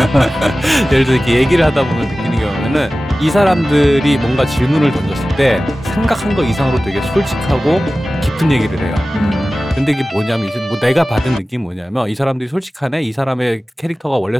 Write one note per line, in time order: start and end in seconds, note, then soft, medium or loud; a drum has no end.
0.00 0.14 C2 medium
0.00 0.15 C3 medium
0.00 0.15 E3 medium
0.00 0.23 G3 medium
0.00 0.23 C4 medium
0.00 0.17 E4 medium
0.00 0.22 E4 medium
0.00 0.22 B4 medium
0.00 0.17 C5 medium
0.17 0.32 C2 loud
0.17 0.34 C3 medium
0.17 0.34 E3 medium
0.17 0.35 G3 medium
0.17 0.36 E4 medium
0.17 kick loud
0.17 floor tom medium
0.17 mid tom medium
0.21 0.37 C5 medium
0.34 0.49 C2 medium
0.34 0.52 C3 medium
0.34 0.52 E3 medium
0.34 0.59 G3 medium
0.34 0.59 C4 medium
0.34 0.59 E4 medium
0.34 0.53 E4 medium
0.34 0.58 B4 medium
0.39 0.55 C5 medium
0.45 floor tom medium
0.53 0.67 C2 medium
0.53 0.71 C3 medium
0.53 0.71 E3 medium
0.57 0.72 C4 medium
0.57 0.74 A4 medium
0.64 floor tom medium
0.72 0.86 C2 medium
0.72 0.89 C3 medium
0.72 0.89 E3 medium
0.72 0.90 G3 loud
0.72 0.96 G3 medium
0.72 0.96 C4 medium
0.72 0.96 E4 medium
0.72 0.96 B4 medium
0.77 0.92 C4 medium
0.77 0.92 A4 medium
0.91 1.05 C2 medium
0.91 1.07 C3 medium
0.91 1.07 E3 medium
0.91 1.09 C4 medium
0.91 kick loud
0.91 floor tom medium
0.95 1.10 A4 medium
1.08 1.22 C2 medium
1.08 1.25 C3 medium
1.08 1.25 E3 medium
1.08 1.33 G3 medium
1.08 1.33 C4 medium
1.08 1.32 E4 medium
1.08 1.27 E4 medium
1.08 1.27 G4 medium
1.08 1.32 B4 medium
1.19 floor tom medium
1.26 1.41 C2 medium
1.26 1.44 C3 medium
1.26 1.44 E3 medium
1.26 1.45 G3 medium
1.26 1.43 E4 medium
1.26 1.44 G4 medium
1.44 1.59 C2 medium
1.44 1.61 C3 medium
1.44 1.62 E3 medium
1.44 1.70 G3 medium
1.44 1.70 C4 medium
1.44 1.62 E4 medium
1.44 1.69 E4 medium
1.44 1.62 G4 medium
1.44 1.69 B4 medium
1.44 floor tom medium
1.63 1.78 A2 loud
1.63 1.80 C3 medium
1.63 1.81 E3 medium
1.63 1.81 G3 medium
1.63 2.70 G4 medium
1.63 kick loud
1.63 floor tom medium
1.63 mid tom medium
1.81 1.95 F2 medium
1.81 1.99 C3 medium
1.81 1.99 E3 medium
1.81 2.06 G3 medium
1.81 2.06 C4 medium
1.81 2.05 E4 medium
1.81 2.05 B4 medium
1.91 floor tom medium
1.91 mid tom medium
1.99 2.13 C2 medium
1.99 2.17 C3 medium
1.99 2.17 E3 medium
1.99 snare medium
2.10 floor tom medium
2.10 mid tom medium
2.18 2.32 A2 medium
2.18 2.35 C3 medium
2.18 2.35 E3 medium
2.18 2.37 G3 medium
2.18 2.37 C4 medium
2.18 2.37 E4 medium
2.18 2.37 B4 medium
2.28 mid tom medium
2.37 2.51 D2 medium
2.37 2.54 D3 medium
2.37 2.55 A3 medium
2.37 2.55 D4 medium
2.37 kick loud
2.37 floor tom medium
2.54 2.69 D2 medium
2.54 2.79 D3 medium
2.54 2.70 D3 medium
2.54 2.71 A3 medium
2.54 2.79 C4 medium
2.54 2.79 F4 medium
2.54 2.78 A4 medium
2.64 floor tom medium
2.71 2.87 D2 medium
2.71 2.89 D3 medium
2.71 2.89 A3 medium
2.71 snare medium
2.90 3.05 D2 medium
2.90 3.07 D3 medium
2.90 3.16 D3 medium
2.90 3.08 A3 medium
2.90 3.15 C4 medium
2.90 3.15 F4 medium
2.90 3.15 A4 medium
2.90 floor tom medium
3.08 3.24 D2 medium
3.08 3.26 D3 medium
3.08 3.27 A3 medium
3.08 3.27 D4 medium
3.08 kick medium
3.08 floor tom medium
3.08 mid tom medium
3.27 3.43 D2 loud
3.27 3.44 D3 medium
3.27 3.52 D3 medium
3.27 3.45 A3 medium
3.27 3.52 C4 medium
3.27 3.52 F4 medium
3.27 3.52 A4 medium
3.39 floor tom medium
3.46 3.61 D2 loud
3.46 3.62 D3 medium
3.46 3.63 A3 medium
3.46 4.01 E5 loud
3.56 floor tom medium
3.64 3.79 D2 medium
3.64 3.82 D3 medium
3.64 3.89 D3 medium
3.64 3.82 A3 medium
3.64 3.89 C4 medium
3.64 3.82 D4 medium
3.64 3.88 F4 medium
3.64 3.88 A4 medium
3.83 3.98 D2 loud
3.83 4.00 D3 medium
3.83 4.00 A3 medium
3.83 kick loud
3.83 floor tom medium
3.99 4.15 D2 medium
3.99 4.25 D3 medium
3.99 4.19 D3 medium
3.99 4.19 A3 medium
3.99 4.25 C4 medium
3.99 4.25 F4 medium
3.99 4.24 A4 loud
3.99 4.20 D5 medium
4.12 floor tom medium
4.19 4.34 D2 medium
4.19 4.37 D3 medium
4.19 4.38 A3 medium
4.19 4.38 D4 medium
4.19 4.39 C5 medium
4.37 4.52 D2 medium
4.37 4.62 D3 medium
4.37 4.54 D3 medium
4.37 4.55 A3 medium
4.37 4.62 C4 medium
4.37 4.62 F4 medium
4.37 4.61 A4 medium
4.37 5.46 A4 medium
4.37 floor tom medium
4.55 4.71 C3 loud
4.55 4.73 D3 medium
4.55 4.74 A3 medium
4.55 4.74 D4 medium
4.55 kick loud
4.55 floor tom medium
4.55 mid tom medium
4.74 4.89 G2 medium
4.74 4.91 D3 medium
4.74 5.00 D3 medium
4.74 4.92 A3 medium
4.74 4.99 C4 medium
4.74 4.99 F4 medium
4.74 4.99 A4 medium
4.85 floor tom medium
4.85 mid tom medium
4.92 5.07 D2 medium
4.92 5.10 D3 medium
4.92 5.10 A3 medium
4.92 snare medium
5.04 floor tom medium
5.04 mid tom medium
5.11 5.27 B1 medium
5.11 5.28 D3 medium
5.11 5.31 D3 medium
5.11 5.28 A3 medium
5.11 5.31 C4 medium
5.11 5.30 F4 medium
5.11 5.30 A4 medium
5.21 mid tom medium
5.29 5.45 C2 medium
5.29 5.47 C3 medium
5.29 5.47 E3 loud
5.29 5.47 G3 medium
5.29 kick loud
5.29 floor tom medium
5.48 5.63 C2 medium
5.48 5.65 C3 medium
5.48 5.66 E3 medium
5.48 5.73 G3 medium
5.48 5.73 B3 medium
5.48 5.73 E4 medium
5.48 5.72 G4 medium
5.58 floor tom medium
5.66 5.82 C2 medium
5.66 5.83 C3 medium
5.66 5.83 E3 medium
5.66 snare medium
5.85 6.00 C2 medium
5.85 6.01 C3 medium
5.85 6.02 E3 medium
5.85 6.09 G3 medium
5.85 6.09 B3 medium
5.85 6.09 E4 medium
5.85 6.09 G4 medium
5.85 floor tom medium
6.02 6.18 C2 medium
6.02 6.20 C3 medium
6.02 6.21 E3 medium
6.02 6.21 G3 medium
6.02 kick medium
6.02 floor tom medium
6.02 mid tom medium
6.21 6.36 C2 medium
6.21 6.38 C3 medium
6.21 6.38 E3 medium
6.21 6.46 G3 medium
6.21 6.46 B3 medium
6.21 6.46 E4 medium
6.21 6.45 G4 medium
6.30 6.42 E5 medium
6.30 floor tom medium
6.39 6.55 C2 medium
6.39 6.55 C3 medium
6.39 6.56 E3 medium
6.39 6.54 G5 medium
6.49 floor tom medium
6.54 6.75 C3 medium
6.54 6.75 E3 medium
6.54 6.76 G3 medium
6.54 6.82 G4 medium
6.54 6.65 E5 medium
6.58 6.73 C2 medium
6.58 6.83 G3 medium
6.58 6.82 B3 medium
6.58 6.82 E4 medium
6.66 6.78 E5 medium
6.76 6.92 C2 medium
6.76 6.94 C3 medium
6.76 6.94 E3 medium
6.76 6.91 G5 medium
6.76 kick loud
6.76 floor tom medium
6.91 7.02 E5 medium
6.95 7.10 C2 medium
6.95 7.12 C3 medium
6.95 7.12 E3 medium
6.95 7.20 G3 medium
6.95 7.20 B3 medium
6.95 7.19 E4 medium
6.95 7.19 G4 medium
7.03 7.14 E5 medium
7.03 floor tom medium
7.13 7.28 C2 medium
7.13 7.30 C3 medium
7.13 7.31 E3 medium
7.13 7.31 G3 medium
7.13 7.26 G5 medium
7.26 7.38 E5 medium
7.31 7.46 C2 medium
7.31 7.48 C3 medium
7.31 7.49 E3 medium
7.31 7.56 G3 medium
7.31 7.56 B3 medium
7.31 7.56 E4 medium
7.31 7.56 G4 medium
7.31 floor tom medium
7.37 8.45 C5 loud
7.49 7.65 A2 loud
7.49 7.66 C3 medium
7.49 7.66 E3 medium
7.49 7.68 G3 loud
7.49 kick medium
7.49 floor tom medium
7.49 mid tom medium
7.67 7.82 F2 medium
7.67 7.84 C3 medium
7.67 7.85 E3 medium
7.67 7.93 G3 medium
7.67 7.93 B3 medium
7.67 7.93 E4 medium
7.67 7.93 G4 medium
7.77 floor tom medium
7.77 mid tom medium
7.86 8.01 C2 medium
7.86 8.02 C3 medium
7.86 8.03 E3 medium
7.86 snare medium
7.96 floor tom medium
7.96 mid tom medium
8.03 8.20 C#2 medium
8.03 8.21 C3 medium
8.03 8.22 E3 medium
8.03 8.24 G3 medium
8.03 8.24 B3 medium
8.03 8.24 E4 medium
8.03 8.24 G4 medium
8.14 mid tom medium
8.23 8.38 D2 medium
8.23 8.40 D3 medium
8.23 8.41 A3 medium
8.23 8.41 D4 medium
8.23 kick loud
8.23 floor tom medium
8.41 8.57 D2 medium
8.41 8.58 D3 medium
8.41 8.66 F3 medium
8.41 8.58 A3 medium
8.41 8.66 C4 medium
8.41 8.66 D4 medium
8.41 8.66 A4 loud
8.50 floor tom medium
8.59 8.75 D2 medium
8.59 8.76 D3 medium
8.59 8.76 A3 medium
8.59 snare medium
8.77 8.94 D2 medium
8.77 8.95 D3 medium
8.77 9.04 F3 medium
8.77 8.95 A3 medium
8.77 9.04 C4 medium
8.77 9.03 D4 medium
8.77 9.03 A4 medium
8.77 floor tom medium
8.96 9.11 D2 loud
8.96 9.13 D3 medium
8.96 9.13 A3 medium
8.96 9.14 D4 loud
8.96 kick loud
8.96 floor tom medium
8.96 mid tom medium
9.14 9.30 D2 loud
9.14 9.31 D3 medium
9.14 9.40 F3 medium
9.14 9.32 A3 medium
9.14 9.40 C4 medium
9.14 9.40 D4 medium
9.14 9.40 A4 loud
9.24 floor tom medium
9.33 9.48 D2 loud
9.33 9.50 D3 medium
9.33 9.50 A3 medium
9.33 9.55 D5 loud
9.43 floor tom medium
9.51 9.66 D2 medium
9.51 9.69 D3 medium
9.51 9.71 F3 medium
9.51 9.69 A3 loud
9.51 9.71 C4 medium
9.51 9.69 D4 medium
9.51 9.71 D4 medium
9.51 9.71 A4 medium
9.51 9.89 E5 medium
9.71 kick loud
9.71 crash loud
9.93 10.09 G5 medium
10.11 10.27 E5 medium
10.30 10.46 D5 medium
10.48 11.17 D5 loud
11.16 11.31 C2 medium
11.16 11.33 C3 loud
11.16 11.34 C3 medium
11.16 11.34 E3 loud
11.16 11.35 G3 medium
11.16 11.35 C4 medium
11.16 11.35 D4 loud
11.16 11.35 E4 loud
11.16 11.39 E4 medium
11.16 11.39 D5 medium
11.16 11.39 G5 medium
11.16 11.39 C6 loud
11.16 kick loud
11.16 crash loud
11.21 11.30 E5 loud
11.30 11.36 C5 medium
11.34 11.39 C2 medium
11.34 11.39 C3 medium
11.34 11.39 E3 medium
11.34 11.39 G3 loud
11.34 11.39 G3 medium
11.34 11.39 C4 medium
11.34 11.39 D4 loud
11.34 11.39 E4 medium
11.34 11.39 E4 loud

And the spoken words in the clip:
예를 들어 이렇게 얘기를 하다 보면 느끼는 게 뭐냐면은 이 사람들이 뭔가 질문을 던졌을 때 생각한 거 이상으로 되게 솔직하고 깊은 얘기를 해요. 음. 근데 이게 뭐냐면 뭐 내가 받은 느낌이 뭐냐면 이 사람들이 솔직하네 이 사람의 캐릭터가 원래